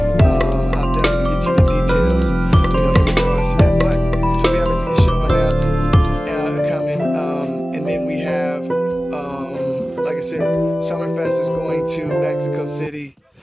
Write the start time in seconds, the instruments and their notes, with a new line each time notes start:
Already playing: 808-style bass D1, synth keys D3 D4 F4 A4, brass ensemble D3 F3 A3 F4
0.00 grand piano D5
0.09 808-style bass C1
0.14 synth keys F3 F4
0.19 808-style bass F1, brass ensemble F3 G3 C4 G4, synth keys G4, grand piano E5, kick, closed hi-hat
0.24 synth keys C4
0.40 cross-stick, closed hi-hat
0.52 closed hi-hat
0.73 cross-stick
0.83 synth bell C6
0.94 closed hi-hat
0.99 closed hi-hat
1.04 grand piano D5, synth bell F6, snare, closed hi-hat
1.10 closed hi-hat
1.25 synth bell D6, closed hi-hat
1.46 grand piano C5, synth bell C6
1.58 808-style bass F1, kick
1.68 synth bell E6, closed hi-hat
1.89 grand piano B4, synth bell F6, closed hi-hat
2.01 808-style bass C2
2.10 closed hi-hat
2.22 closed hi-hat
2.27 808-style bass F1
2.53 808-style bass F1, synth bell D6, kick
2.64 cross-stick, closed hi-hat
2.71 grand piano C5, synth bell C6, closed hi-hat
2.78 closed hi-hat
2.96 808-style bass F1, kick, cross-stick, closed hi-hat
3.07 snare
3.17 grand piano B4, synth bell B5, snare
3.38 synth bell A5, open hi-hat
3.55 synth keys E3 E4
3.59 808-style bass E1, brass ensemble B2 E3, synth keys G4, grand piano D5, kick, closed hi-hat
3.81 cross-stick, closed hi-hat
3.92 closed hi-hat
4.13 cross-stick
4.23 synth bell B5
4.35 closed hi-hat
4.39 closed hi-hat
4.44 grand piano C5, synth bell E6, snare, closed hi-hat
4.50 closed hi-hat
4.66 synth bell C6, closed hi-hat
4.87 grand piano B4, synth bell B5
4.98 808-style bass E1, kick
5.08 synth bell D6, closed hi-hat
5.20 808-style bass G1
5.25 synth keys D3 D4
5.30 808-style bass D1, brass ensemble D3 F3 A3 F4, synth keys F4, grand piano C5, synth bell E6, closed hi-hat
5.34 synth keys A4
5.51 closed hi-hat
5.62 closed hi-hat
5.93 808-style bass D1, synth bell D6, kick
6.05 closed hi-hat
6.57 grand piano D5
6.79 grand piano D5
6.95 synth keys F3 F4
7.00 synth keys G4, grand piano E5
7.05 synth keys C4
7.85 grand piano D5
8.28 grand piano C5
8.70 grand piano B4
9.55 grand piano C5
9.98 grand piano B4
10.35 synth keys E3 E4
10.40 synth keys G4, grand piano D5
10.45 synth keys B4
11.25 grand piano C5
11.44 synth keys E3 E4 G4
11.49 synth keys B4
11.68 grand piano B4
12.06 synth keys D3 D4
12.11 synth keys F4, grand piano C5
12.16 synth keys A4